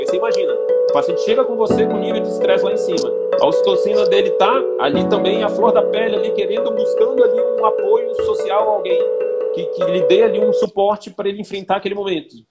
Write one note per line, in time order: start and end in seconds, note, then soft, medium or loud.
0.08 0.26 C#5 loud
0.29 0.47 B4 medium
0.49 0.67 A4 medium
0.69 0.87 B4 medium
0.89 1.07 C#5 medium
1.09 1.28 A4 medium
1.30 1.68 G#4 medium
1.69 4.90 F#3 medium
1.69 4.90 A3 medium
1.69 4.91 B3 medium
1.69 4.91 D4 medium
1.69 4.92 F#4 medium
1.69 1.88 A4 loud
1.90 2.09 D5 medium
2.11 2.39 C#5 medium
2.41 2.50 B4 medium
2.51 2.70 A4 medium
2.72 2.90 G#4 medium
2.92 3.30 A4 medium
3.33 3.51 C#5 loud
3.53 3.71 B4 medium
3.73 3.91 A4 medium
3.93 4.11 B4 medium
4.13 4.42 A4 medium
4.44 4.53 G#4 medium
4.54 4.72 F#4 medium
4.93 8.14 F#3 medium
4.93 8.15 A3 medium
4.93 8.15 C#4 medium
4.93 8.15 E4 medium
4.93 8.16 F#4 medium
4.93 5.13 C#5 loud
5.15 5.33 D5 medium
5.35 5.64 C#5 medium
5.66 5.75 B4 medium
5.76 5.94 A4 medium
5.96 6.14 G#4 medium
6.17 6.55 A4 medium
6.57 6.75 C#5 loud
6.77 6.95 B4 medium
6.97 7.16 A4 medium
7.18 7.36 B4 medium
7.38 7.56 C#5 medium
7.58 7.76 A4 medium
7.78 8.17 G#4 medium
8.19 8.37 A4 loud
8.39 8.57 D5 medium
8.60 8.88 C#5 medium
8.90 8.99 B4 medium
9.00 9.18 A4 medium
9.20 9.39 G#4 medium
9.41 9.79 A4 medium
9.81 9.99 C#5 loud
10.01 10.19 B4 medium
10.22 10.40 A4 medium
10.42 10.60 B4 medium
10.62 10.65 A4 medium